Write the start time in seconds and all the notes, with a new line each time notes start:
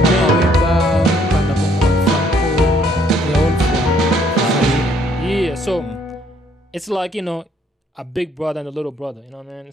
Already playing: B1
0.03 A#3 F#4, snare
0.29 D#4 B4, mid tom
0.42 floor tom
0.54 E2 E4 B4, kick, closed hi-hat
0.80 E4 C#5, closed hi-hat
0.93 F#2
1.05 B3 F#4, snare, closed hi-hat
1.30 G2 B3 G4, kick, closed hi-hat
1.56 G2, closed hi-hat
1.81 F#2 C#4 A#4, kick, closed hi-hat
2.07 E4 B4, snare, closed hi-hat
2.32 B3 G4, kick, open hi-hat
2.58 E2 E4 A#4, kick, closed hi-hat
2.83 D#4 B4, closed hi-hat
2.96 E2
3.09 snare, closed hi-hat
3.35 F#2 B3 G4, kick, closed hi-hat
3.60 D#2 B3 F#4, kick, snare
3.73 snare
3.86 E2 C#4 A#4
3.98 snare
4.11 E4 B4, snare
4.37 B3 G4, snare
4.49 snare
4.61 B1 B3, snare, china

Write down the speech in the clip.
Papa man, Wemba, Mhm. Kanda Bongoman, Franco, Mhm. they're all from Zaire. Zaire. Yeah, so Mm. it's like, you know, a big brother and a little brother, you know what I mean?